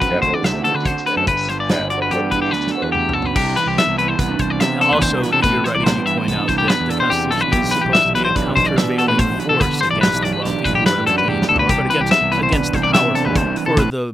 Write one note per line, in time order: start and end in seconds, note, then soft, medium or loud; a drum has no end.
0.00 0.82 D2 medium
0.00 0.21 D3 medium
0.00 1.25 C4 medium
0.00 0.61 F#4 medium
0.00 0.21 B4 medium
0.00 kick medium
0.00 closed hi-hat medium
0.11 0.21 F#2 medium
0.22 0.32 D2 medium
0.22 1.04 D3 medium
0.22 0.34 C5 medium
0.22 kick medium
0.22 closed hi-hat medium
0.34 0.44 D5 medium
0.43 0.52 C2 medium
0.43 1.25 A3 medium
0.43 0.64 E5 medium
0.43 snare medium
0.43 closed hi-hat medium
0.53 0.63 D2 medium
0.62 0.73 D3 medium
0.62 1.23 F#4 medium
0.62 0.74 A4 medium
0.62 closed hi-hat medium
0.74 0.94 D3 medium
0.74 0.86 B4 medium
0.83 1.26 D2 medium
0.83 1.06 C5 medium
0.83 kick medium
0.83 closed hi-hat medium
1.05 1.47 D3 medium
1.05 1.17 B4 medium
1.05 closed hi-hat soft
1.16 1.26 F#2 medium
1.16 1.27 A4 medium
1.26 1.75 G1 medium
1.26 2.93 G2 medium
1.26 1.49 B4 medium
1.26 kick loud
1.26 closed hi-hat medium
1.48 2.31 D3 medium
1.48 1.59 C5 medium
1.48 snare soft
1.48 closed hi-hat medium
1.60 1.70 D5 medium
1.69 2.11 D4 medium
1.69 1.90 B4 medium
1.69 snare medium
1.69 closed hi-hat medium
1.79 2.12 G1 medium
1.90 2.73 F#4 medium
1.90 2.00 D5 medium
1.90 closed hi-hat medium
2.02 2.11 B4 medium
2.10 2.51 G2 medium
2.10 3.34 D4 medium
2.10 2.32 G4 medium
2.10 closed hi-hat medium
2.31 3.55 D3 medium
2.31 2.41 B4 medium
2.31 kick medium
2.31 closed hi-hat medium
2.42 2.51 G4 medium
2.51 2.71 D2 medium
2.51 3.34 B3 soft
2.51 2.71 B4 medium
2.51 snare soft
2.67 snare soft
2.71 3.34 F#4 medium
2.71 2.82 A4 medium
2.82 3.11 E2 medium
2.82 2.92 B4 medium
2.92 3.14 A2 soft
2.92 3.13 G4 medium
2.92 mid tom medium
3.09 floor tom medium
3.13 3.33 F#1 medium
3.13 3.33 B2 soft
3.13 3.26 A4 medium
3.22 3.36 B4 medium
3.22 floor tom medium
3.34 3.55 C2 medium
3.34 3.56 C3 medium
3.34 3.57 G4 medium
3.34 kick loud
3.34 crash loud
3.55 3.97 E3 medium
3.55 3.67 B4 medium
3.55 closed hi-hat medium
3.66 3.76 C2 medium
3.66 3.78 G4 medium
3.75 4.19 B3 medium
3.75 3.98 E5 medium
3.75 snare loud
3.75 closed hi-hat medium
3.87 4.16 C2 medium
3.98 4.39 E3 medium
3.98 4.08 B4 medium
3.98 closed hi-hat medium
4.08 4.19 C5 medium
4.19 4.38 C2 medium
4.19 4.29 B3 medium
4.19 4.40 B4 medium
4.19 kick medium
4.19 snare soft
4.19 closed hi-hat medium
4.29 4.80 D4 soft
4.39 4.59 C2 medium
4.39 5.22 E3 medium
4.39 4.50 C5 medium
4.39 kick medium
4.39 closed hi-hat medium
4.50 4.60 D5 medium
4.60 4.93 C3 medium
4.60 5.47 B3 medium
4.60 4.81 E5 medium
4.60 snare medium
4.60 closed hi-hat medium
4.81 5.47 D4 medium
4.81 4.93 A4 medium
4.81 snare soft
4.81 closed hi-hat medium
4.91 5.13 E2 medium
4.91 5.02 B4 medium
5.02 5.23 C3 medium
5.02 5.22 C5 medium
5.02 kick loud
5.02 snare soft
5.02 closed hi-hat medium
5.13 5.22 C2 medium
5.22 5.64 E3 medium
5.22 5.32 B4 medium
5.22 snare soft
5.22 closed hi-hat medium
5.33 5.43 C3 medium
5.33 5.42 A4 medium
5.42 5.63 A2 medium
5.42 5.65 C3 medium
5.42 5.64 B4 medium
5.42 kick loud
5.42 closed hi-hat loud
5.64 6.06 E3 medium
5.64 5.74 C5 medium
5.64 snare soft
5.64 closed hi-hat medium
5.75 5.94 C2 medium
5.75 5.84 D5 medium
5.84 6.28 B3 medium
5.84 6.06 C5 medium
5.84 snare loud
5.84 closed hi-hat medium
5.96 6.15 G2 medium
6.06 6.48 E3 medium
6.06 6.18 E5 medium
6.06 closed hi-hat medium
6.18 6.28 C5 medium
6.28 6.37 C2 medium
6.28 6.37 B3 medium
6.28 6.48 A4 medium
6.28 closed hi-hat medium
6.37 6.88 D4 soft
6.48 6.68 C2 medium
6.48 7.31 E3 medium
6.48 6.58 C5 medium
6.48 kick medium
6.48 snare soft
6.48 closed hi-hat medium
6.58 6.68 G4 medium
6.67 7.94 B3 medium
6.67 6.90 B4 medium
6.67 snare loud
6.67 closed hi-hat medium
6.80 6.99 E2 medium
6.90 7.77 D4 medium
6.90 7.00 A4 medium
6.90 closed hi-hat medium
7.00 7.11 C5 medium
7.09 7.30 E2 medium
7.09 7.31 C3 medium
7.09 7.31 G4 medium
7.09 closed hi-hat medium
7.31 7.42 B1 medium
7.31 7.73 E3 medium
7.31 7.41 A4 medium
7.31 closed hi-hat medium
7.41 7.52 B4 medium
7.52 7.72 B1 medium
7.52 7.74 B2 medium
7.52 7.73 G4 medium
7.52 kick loud
7.52 closed hi-hat medium
7.71 8.14 E3 medium
7.71 7.83 B4 medium
7.71 snare soft
7.71 closed hi-hat medium
7.81 7.94 B1 medium
7.81 7.93 G4 medium
7.93 8.78 G3 medium
7.93 8.15 E5 medium
7.93 snare loud
7.93 closed hi-hat medium
8.05 8.33 B1 medium
8.14 8.55 E3 medium
8.14 8.24 B4 medium
8.14 closed hi-hat medium
8.25 8.36 C5 medium
8.36 8.55 B1 medium
8.36 8.97 D4 medium
8.36 8.55 B4 medium
8.36 kick loud
8.36 closed hi-hat medium
8.55 8.76 B1 medium
8.55 9.39 E3 medium
8.55 8.66 C5 medium
8.55 kick medium
8.55 closed hi-hat medium
8.66 8.76 D5 medium
8.76 9.09 B2 medium
8.76 10.03 G3 medium
8.76 8.98 E5 medium
8.76 snare medium
8.76 closed hi-hat medium
8.97 9.06 B3 medium
8.97 9.08 A4 medium
8.97 closed hi-hat medium
9.06 9.31 A2 medium
9.06 9.60 D4 soft
9.06 9.19 B4 medium
9.17 9.39 B2 medium
9.17 9.39 C5 medium
9.17 kick loud
9.17 closed hi-hat medium
9.29 9.39 B1 medium
9.39 9.81 E3 medium
9.39 9.49 B4 medium
9.39 closed hi-hat medium
9.49 9.60 B2 medium
9.49 9.60 A4 medium
9.60 9.81 B2 medium
9.60 9.80 D3 medium
9.60 9.80 B4 medium
9.60 kick loud
9.60 closed hi-hat loud
9.81 10.21 E3 medium
9.81 9.90 C5 medium
9.81 closed hi-hat medium
9.91 10.11 B1 medium
9.91 10.01 D5 medium
10.01 10.87 G3 medium
10.01 10.23 B4 medium
10.01 snare loud
10.01 closed hi-hat medium
10.13 10.32 B1 medium
10.21 10.66 E3 medium
10.21 10.33 D5 medium
10.21 closed hi-hat medium
10.33 10.42 B4 medium
10.42 10.54 B1 medium
10.42 11.08 D4 medium
10.42 10.64 G4 medium
10.42 snare soft
10.42 closed hi-hat medium
10.64 10.84 B1 medium
10.64 11.91 E3 medium
10.64 10.75 B4 medium
10.64 kick medium
10.64 closed hi-hat medium
10.75 10.86 G4 medium
10.86 12.11 G3 medium
10.86 11.06 B4 medium
10.86 snare loud
10.86 closed hi-hat medium
10.98 11.07 A2 medium
11.06 11.26 F#2 medium
11.06 11.74 D4 medium
11.06 11.17 A4 medium
11.06 closed hi-hat medium
11.18 11.28 B4 medium
11.28 11.46 E2 medium
11.28 11.50 A2 medium
11.28 11.48 G4 medium
11.28 high tom medium
11.42 snare medium
11.49 11.67 D2 medium
11.49 11.70 B2 medium
11.49 11.59 A4 medium
11.56 11.70 B4 medium
11.56 floor tom medium
11.69 11.88 C2 medium
11.69 11.91 C3 medium
11.69 11.90 G4 medium
11.69 kick loud
11.69 closed hi-hat medium
11.90 12.31 E3 medium
11.90 12.00 B4 medium
11.90 closed hi-hat medium
12.00 12.10 C2 medium
12.00 12.11 G4 medium
12.11 12.92 B3 medium
12.11 12.32 E5 medium
12.11 snare loud
12.11 closed hi-hat medium
12.21 12.50 C2 medium
12.32 12.73 E3 medium
12.32 12.42 B4 medium
12.32 closed hi-hat medium
12.43 12.52 C5 medium
12.52 12.72 C2 medium
12.52 13.14 D4 medium
12.52 12.74 B4 medium
12.52 kick loud
12.52 closed hi-hat medium
12.73 12.93 C2 medium
12.73 13.56 E3 medium
12.73 12.84 C5 medium
12.73 kick medium
12.73 closed hi-hat medium
12.83 12.93 D5 medium
12.92 13.27 C3 medium
12.92 13.82 B3 medium
12.92 13.15 E5 medium
12.92 snare loud
12.92 closed hi-hat loud
13.14 13.82 D4 medium
13.14 13.25 A4 medium
13.14 snare soft
13.14 closed hi-hat medium
13.25 13.46 E2 medium
13.25 13.36 B4 medium
13.35 13.57 C3 medium
13.35 13.57 C5 medium
13.35 kick loud
13.35 closed hi-hat loud
13.46 13.55 C2 medium
13.56 13.90 E3 medium
13.56 13.66 B4 medium
13.56 closed hi-hat medium
13.66 13.76 C3 medium
13.66 13.78 A4 medium
13.77 13.90 A2 medium
13.77 13.90 C3 medium
13.77 13.90 B4 medium
13.77 kick loud
13.77 closed hi-hat loud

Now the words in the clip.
devil is in the details, uh, but one needs both. Also, in your writing, you point out that the Constitution is supposed to be a countervailing force against the wealthy who have attained power, but against against the powerful, for the